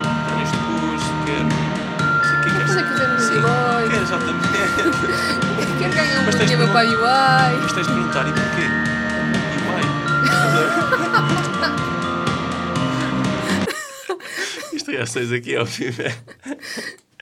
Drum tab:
CC |----------------|----------------|----------------|x---------------|
RD |x-x-x-x-x-x-x-x-|x-x-x-x-x-x-x-x-|x-x-x-x-x-x-x-x-|--x-x-x-x-x-x-x-|
SD |----o-------o---|----o-------o-o-|----o-------o-oo|----o-------o---|
BD |o---o---o---o---|o---o---o---o---|o---o---o---o---|o---o---o---o---|

CC |----------------|----------------|----------------|
RD |x-x-x-x-x-x-x-x-|x-x-x-x-x-x-x-x-|x-x-x-x-x-x-x-x-|
SD |----o-------o-o-|----o-------o---|----o-------o-oo|
BD |o---o---o---o---|o---o---o---o---|o---o---o---o---|